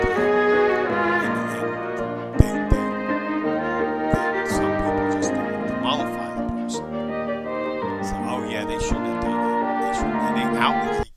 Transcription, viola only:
0, 0, Header, 1, 2, 480
1, 0, Start_track
1, 0, Key_signature, -3, "major"
1, 0, Tempo, 362538
1, 205, Time_signature, 3, 2, 24, 8
1, 6930, Tempo, 372208
1, 9810, Tempo, 359281
1, 14570, End_track
2, 0, Start_track
2, 0, Title_t, "Viola"
2, 0, Program_c, 0, 41
2, 0, Note_on_c, 0, 70, 83
2, 192, Note_off_c, 0, 70, 0
2, 200, Note_on_c, 0, 68, 94
2, 664, Note_off_c, 0, 68, 0
2, 676, Note_on_c, 0, 66, 93
2, 1144, Note_off_c, 0, 66, 0
2, 1158, Note_on_c, 0, 68, 86
2, 1630, Note_off_c, 0, 68, 0
2, 1655, Note_on_c, 0, 65, 62
2, 2072, Note_off_c, 0, 65, 0
2, 2150, Note_on_c, 0, 65, 65
2, 2363, Note_off_c, 0, 65, 0
2, 2379, Note_on_c, 0, 66, 61
2, 2628, Note_on_c, 0, 65, 60
2, 2648, Note_off_c, 0, 66, 0
2, 2864, Note_off_c, 0, 65, 0
2, 2879, Note_on_c, 0, 65, 46
2, 2971, Note_off_c, 0, 65, 0
2, 3111, Note_on_c, 0, 68, 72
2, 3554, Note_off_c, 0, 68, 0
2, 3590, Note_on_c, 0, 72, 78
2, 4529, Note_off_c, 0, 72, 0
2, 4549, Note_on_c, 0, 70, 79
2, 5946, Note_off_c, 0, 70, 0
2, 5968, Note_on_c, 0, 67, 83
2, 6434, Note_off_c, 0, 67, 0
2, 6453, Note_on_c, 0, 70, 75
2, 6923, Note_off_c, 0, 70, 0
2, 6931, Note_on_c, 0, 68, 68
2, 7397, Note_on_c, 0, 65, 56
2, 7417, Note_off_c, 0, 68, 0
2, 8620, Note_off_c, 0, 65, 0
2, 8874, Note_on_c, 0, 67, 44
2, 10292, Note_on_c, 0, 63, 55
2, 10312, Note_off_c, 0, 67, 0
2, 11722, Note_off_c, 0, 63, 0
2, 11730, Note_on_c, 0, 62, 57
2, 13161, Note_on_c, 0, 58, 67
2, 13181, Note_off_c, 0, 62, 0
2, 14570, Note_off_c, 0, 58, 0
2, 14570, End_track
0, 0, End_of_file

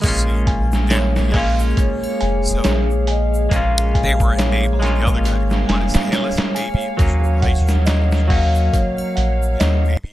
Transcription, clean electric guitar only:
0, 0, Header, 1, 2, 480
1, 0, Start_track
1, 0, Key_signature, -5, "minor"
1, 0, Tempo, 869565
1, 20, Time_signature, 4, 2, 24, 8
1, 5505, End_track
2, 0, Start_track
2, 0, Title_t, "Clean electric guitar"
2, 0, Program_c, 0, 27
2, 9, Note_on_c, 0, 56, 85
2, 20, Note_on_c, 0, 58, 79
2, 32, Note_on_c, 0, 61, 78
2, 44, Note_on_c, 0, 65, 94
2, 710, Note_off_c, 0, 56, 0
2, 716, Note_off_c, 0, 58, 0
2, 722, Note_off_c, 0, 61, 0
2, 728, Note_off_c, 0, 65, 0
2, 728, Note_on_c, 0, 56, 92
2, 740, Note_on_c, 0, 58, 84
2, 751, Note_on_c, 0, 61, 85
2, 763, Note_on_c, 0, 65, 100
2, 1910, Note_off_c, 0, 56, 0
2, 1916, Note_off_c, 0, 58, 0
2, 1922, Note_off_c, 0, 61, 0
2, 1928, Note_off_c, 0, 65, 0
2, 1930, Note_on_c, 0, 56, 84
2, 1940, Note_on_c, 0, 58, 82
2, 1953, Note_on_c, 0, 61, 80
2, 1966, Note_on_c, 0, 65, 98
2, 2631, Note_off_c, 0, 56, 0
2, 2636, Note_off_c, 0, 58, 0
2, 2642, Note_off_c, 0, 61, 0
2, 2648, Note_on_c, 0, 56, 94
2, 2649, Note_off_c, 0, 65, 0
2, 2659, Note_on_c, 0, 58, 86
2, 2670, Note_on_c, 0, 61, 88
2, 2683, Note_on_c, 0, 65, 102
2, 3830, Note_off_c, 0, 56, 0
2, 3835, Note_off_c, 0, 58, 0
2, 3841, Note_off_c, 0, 61, 0
2, 3847, Note_off_c, 0, 65, 0
2, 3849, Note_on_c, 0, 54, 93
2, 3862, Note_on_c, 0, 58, 82
2, 3873, Note_on_c, 0, 61, 81
2, 4550, Note_off_c, 0, 54, 0
2, 4557, Note_off_c, 0, 58, 0
2, 4563, Note_off_c, 0, 61, 0
2, 4569, Note_on_c, 0, 54, 93
2, 4580, Note_on_c, 0, 58, 88
2, 4591, Note_on_c, 0, 61, 84
2, 5505, Note_off_c, 0, 54, 0
2, 5505, Note_off_c, 0, 58, 0
2, 5505, Note_off_c, 0, 61, 0
2, 5505, End_track
0, 0, End_of_file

